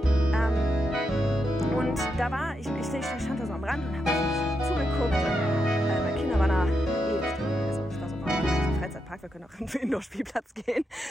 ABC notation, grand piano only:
X:1
M:4/4
L:1/8
Q:"Swing" 1/4=114
K:C#m
V:1 name="Grand piano" clef=bass
z6 [E,F,B,D] z | z2 [F,A,CD] z4 [E,F,B,D] | z3 [E,F,B,d]3 z2 | z6 z [C,,E,F,B,D] |
[E,F,G,B,D] z6 z |]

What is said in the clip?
Ähm, Und da war, ich, ich stand da so am Rand und habe da so ein bisschen zugeguckt und äh, meine Kinder waren da ewig drin. Also es war so, warum gehen wir eigentlich in den Freizeitpark? Wir können auch in den Indoor-Spielplatz gehen.